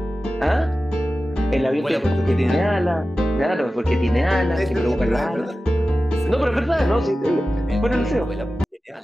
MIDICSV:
0, 0, Header, 1, 3, 480
1, 0, Start_track
1, 0, Key_signature, -2, "major"
1, 0, Tempo, 451807
1, 1454, Time_signature, 4, 2, 24, 8
1, 9178, End_track
2, 0, Start_track
2, 0, Title_t, "Nylon-string guitar"
2, 0, Program_c, 0, 24
2, 0, Note_on_c, 0, 55, 53
2, 0, Note_on_c, 0, 58, 53
2, 0, Note_on_c, 0, 65, 50
2, 0, Note_on_c, 0, 69, 56
2, 219, Note_off_c, 0, 58, 0
2, 222, Note_off_c, 0, 65, 0
2, 224, Note_off_c, 0, 69, 0
2, 255, Note_on_c, 0, 58, 50
2, 261, Note_on_c, 0, 65, 58
2, 265, Note_on_c, 0, 69, 62
2, 475, Note_off_c, 0, 55, 0
2, 494, Note_on_c, 0, 50, 52
2, 937, Note_off_c, 0, 58, 0
2, 938, Note_off_c, 0, 65, 0
2, 942, Note_off_c, 0, 69, 0
2, 972, Note_on_c, 0, 58, 52
2, 979, Note_on_c, 0, 65, 48
2, 984, Note_on_c, 0, 69, 51
2, 1415, Note_off_c, 0, 58, 0
2, 1419, Note_off_c, 0, 65, 0
2, 1420, Note_off_c, 0, 69, 0
2, 1431, Note_off_c, 0, 50, 0
2, 1441, Note_on_c, 0, 46, 54
2, 1447, Note_on_c, 0, 57, 50
2, 1449, Note_on_c, 0, 62, 56
2, 1455, Note_on_c, 0, 67, 58
2, 1927, Note_off_c, 0, 57, 0
2, 1929, Note_off_c, 0, 62, 0
2, 1932, Note_off_c, 0, 67, 0
2, 2169, Note_on_c, 0, 57, 56
2, 2174, Note_on_c, 0, 62, 55
2, 2181, Note_on_c, 0, 67, 58
2, 2384, Note_off_c, 0, 46, 0
2, 2412, Note_on_c, 0, 53, 55
2, 2614, Note_off_c, 0, 57, 0
2, 2617, Note_off_c, 0, 62, 0
2, 2619, Note_off_c, 0, 67, 0
2, 2644, Note_on_c, 0, 57, 55
2, 2645, Note_on_c, 0, 62, 55
2, 2650, Note_on_c, 0, 67, 67
2, 3332, Note_off_c, 0, 57, 0
2, 3332, Note_off_c, 0, 62, 0
2, 3334, Note_off_c, 0, 67, 0
2, 3350, Note_off_c, 0, 53, 0
2, 3368, Note_on_c, 0, 57, 54
2, 3372, Note_on_c, 0, 67, 52
2, 3375, Note_on_c, 0, 63, 54
2, 3379, Note_on_c, 0, 72, 58
2, 3851, Note_off_c, 0, 63, 0
2, 3852, Note_off_c, 0, 67, 0
2, 3854, Note_off_c, 0, 72, 0
2, 4095, Note_on_c, 0, 60, 55
2, 4097, Note_on_c, 0, 66, 50
2, 4105, Note_on_c, 0, 70, 60
2, 4308, Note_off_c, 0, 57, 0
2, 4326, Note_on_c, 0, 50, 58
2, 4537, Note_off_c, 0, 60, 0
2, 4537, Note_off_c, 0, 66, 0
2, 4542, Note_off_c, 0, 70, 0
2, 4570, Note_on_c, 0, 60, 51
2, 4573, Note_on_c, 0, 66, 52
2, 4575, Note_on_c, 0, 70, 63
2, 5014, Note_off_c, 0, 60, 0
2, 5015, Note_off_c, 0, 66, 0
2, 5017, Note_off_c, 0, 70, 0
2, 5051, Note_on_c, 0, 58, 63
2, 5057, Note_on_c, 0, 65, 56
2, 5064, Note_on_c, 0, 69, 59
2, 5267, Note_off_c, 0, 50, 0
2, 5291, Note_on_c, 0, 55, 57
2, 5975, Note_off_c, 0, 58, 0
2, 5978, Note_off_c, 0, 65, 0
2, 5982, Note_off_c, 0, 69, 0
2, 6009, Note_on_c, 0, 58, 55
2, 6012, Note_on_c, 0, 65, 52
2, 6019, Note_on_c, 0, 69, 58
2, 6229, Note_off_c, 0, 55, 0
2, 6245, Note_on_c, 0, 50, 55
2, 6454, Note_off_c, 0, 58, 0
2, 6456, Note_off_c, 0, 65, 0
2, 6457, Note_off_c, 0, 69, 0
2, 6490, Note_on_c, 0, 58, 59
2, 6493, Note_on_c, 0, 65, 57
2, 6500, Note_on_c, 0, 69, 70
2, 7174, Note_off_c, 0, 58, 0
2, 7176, Note_off_c, 0, 65, 0
2, 7177, Note_off_c, 0, 69, 0
2, 7186, Note_off_c, 0, 50, 0
2, 7212, Note_on_c, 0, 53, 60
2, 7217, Note_on_c, 0, 49, 58
2, 7220, Note_on_c, 0, 59, 59
2, 7225, Note_on_c, 0, 63, 62
2, 7523, Note_off_c, 0, 53, 0
2, 7526, Note_off_c, 0, 59, 0
2, 7529, Note_off_c, 0, 63, 0
2, 7695, Note_on_c, 0, 53, 55
2, 7703, Note_on_c, 0, 59, 50
2, 7706, Note_on_c, 0, 63, 61
2, 8152, Note_off_c, 0, 49, 0
2, 8172, Note_off_c, 0, 53, 0
2, 8176, Note_off_c, 0, 59, 0
2, 8176, Note_off_c, 0, 63, 0
2, 8180, Note_on_c, 0, 44, 53
2, 8416, Note_on_c, 0, 53, 54
2, 8420, Note_on_c, 0, 59, 55
2, 8426, Note_on_c, 0, 63, 60
2, 9096, Note_off_c, 0, 53, 0
2, 9099, Note_off_c, 0, 59, 0
2, 9100, Note_off_c, 0, 63, 0
2, 9113, Note_off_c, 0, 44, 0
2, 9135, Note_on_c, 0, 51, 54
2, 9139, Note_on_c, 0, 55, 54
2, 9139, Note_on_c, 0, 62, 54
2, 9178, Note_off_c, 0, 51, 0
2, 9178, Note_off_c, 0, 55, 0
2, 9178, Note_off_c, 0, 62, 0
2, 9178, End_track
3, 0, Start_track
3, 0, Title_t, "FM bass"
3, 0, Program_c, 1, 39
3, 0, Note_on_c, 1, 31, 82
3, 448, Note_off_c, 1, 31, 0
3, 491, Note_on_c, 1, 38, 99
3, 1411, Note_off_c, 1, 38, 0
3, 1455, Note_on_c, 1, 34, 93
3, 1678, Note_off_c, 1, 34, 0
3, 2167, Note_on_c, 1, 41, 92
3, 2394, Note_off_c, 1, 41, 0
3, 2408, Note_on_c, 1, 41, 95
3, 3330, Note_off_c, 1, 41, 0
3, 3365, Note_on_c, 1, 33, 97
3, 3593, Note_off_c, 1, 33, 0
3, 4083, Note_on_c, 1, 39, 98
3, 4312, Note_off_c, 1, 39, 0
3, 4325, Note_on_c, 1, 38, 102
3, 5248, Note_off_c, 1, 38, 0
3, 5284, Note_on_c, 1, 31, 100
3, 5513, Note_off_c, 1, 31, 0
3, 6012, Note_on_c, 1, 38, 103
3, 6237, Note_off_c, 1, 38, 0
3, 6252, Note_on_c, 1, 38, 102
3, 7171, Note_off_c, 1, 38, 0
3, 7215, Note_on_c, 1, 37, 100
3, 7438, Note_off_c, 1, 37, 0
3, 7934, Note_on_c, 1, 32, 98
3, 8158, Note_off_c, 1, 32, 0
3, 8174, Note_on_c, 1, 32, 93
3, 9091, Note_off_c, 1, 32, 0
3, 9131, Note_on_c, 1, 39, 101
3, 9178, Note_off_c, 1, 39, 0
3, 9178, End_track
0, 0, End_of_file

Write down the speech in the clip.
¿Ah? El avión porque, porque tiene ala. Claro, porque tiene alas que provocan la alas. No, pero es verdad, ¿no? Sí, fuera el deseo.